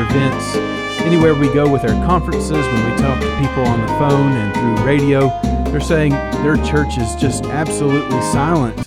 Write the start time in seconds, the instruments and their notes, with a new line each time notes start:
Already playing: cuban tres C4, muted trumpet G#4
0.08 double bass G#1, nylon-string guitar D3 G#3 C4 F4, muted trumpet C5, cowbell, high conga, claves, maracas
0.31 nylon-string guitar G#3 C4 F4, cuban tres D#4, muted trumpet D5, cowbell, maracas
0.53 nylon-string guitar D#3 G#3 C4 D#4 G#4, cuban tres C4, cowbell, maracas
0.76 nylon-string guitar C4 D#4 G#4, high conga, maracas
0.98 nylon-string guitar D#3 G#3 C4 D#4 G#4, cuban tres D#4, cowbell, high conga, claves, maracas
1.20 double bass G1, cuban tres B3, nylon-string guitar G#4, cowbell, high conga, maracas
1.43 muted nylon-string guitar stroke, cowbell, high conga, maracas
1.65 cuban tres F4, high conga, claves, maracas
1.87 double bass C2, nylon-string guitar G3 B3 F4, cowbell, high conga, maracas
2.09 nylon-string guitar B3 F4, cuban tres C5, maracas
2.32 nylon-string guitar C3 D#3 G3 D4 G4, cowbell, high conga, claves, maracas
2.54 nylon-string guitar G3 D4 G4, cuban tres G4, muted trumpet C5, high conga, maracas
2.76 nylon-string guitar C3 D#3 G3 D4 G4, cowbell, high conga, maracas
2.98 double bass D2, nylon-string guitar G3 D4 G4, cuban tres C4, muted trumpet D#5, high conga, maracas
3.21 cuban tres G#4, muted trumpet D5, muted nylon-string guitar stroke, cowbell, high conga, low conga, claves, maracas
3.42 cuban tres C4, muted trumpet C5, high conga, maracas
3.65 double bass G#1, nylon-string guitar D3 G#3 C4 F4, cowbell, high conga, claves, maracas
3.87 nylon-string guitar G#3 C4 F4, cuban tres D#4, muted trumpet B4, cowbell, maracas
4.10 nylon-string guitar D#3 G#3 C4 D#4 G#4, cuban tres C4, cowbell, high conga, maracas
4.32 nylon-string guitar C4 D#4 G#4, high conga, maracas
4.54 nylon-string guitar D#3 G#3 C4 D#4 G#4, cuban tres D#4, cowbell, high conga, claves, maracas
4.76 double bass G1, cuban tres B3, nylon-string guitar C4 D#4 G#4, cowbell, high conga, maracas
4.98 muted nylon-string guitar stroke, cowbell, high conga, maracas
5.21 cuban tres F4, high conga, claves, maracas
5.43 double bass C2, nylon-string guitar G3 B3 F4, cowbell, high conga, maracas
5.65 nylon-string guitar B3 F4, cuban tres C5, high bongo, maracas
5.80 low bongo
5.88 nylon-string guitar C3 D#3 G3 D4 G4, high conga, maracas
6.09 nylon-string guitar G3 D4 G4, cuban tres D#4, muted trumpet G4, high conga, maracas
6.32 nylon-string guitar C3 D#3 G3 D4 G4, muted trumpet F4, high conga, maracas
6.54 double bass D2, nylon-string guitar G3 D4 G4, muted trumpet D#4, cuban tres G#4, high conga, maracas
6.76 muted nylon-string guitar stroke, high conga, low conga, maracas
6.99 cuban tres F4, high conga, maracas
7.21 double bass G#1, nylon-string guitar D3 G#3 C4 F4, high conga, maracas
7.43 nylon-string guitar G#3 C4 F4, cuban tres G#4, high conga, maracas
7.66 nylon-string guitar D#3 G#3 C4 D#4 G#4, cuban tres C4, maracas
7.88 nylon-string guitar C4 D#4 G#4, muted trumpet D5, high conga, maracas
8.10 nylon-string guitar D#3 G#3 C4 D#4 G#4, cuban tres D#4, muted trumpet C5, high conga, maracas
8.33 double bass G1, cuban tres B3, nylon-string guitar C4 D#4 G#4, muted trumpet B4, maracas
8.55 muted nylon-string guitar stroke, high conga, maracas
8.77 double bass B1, cuban tres D4, high conga, maracas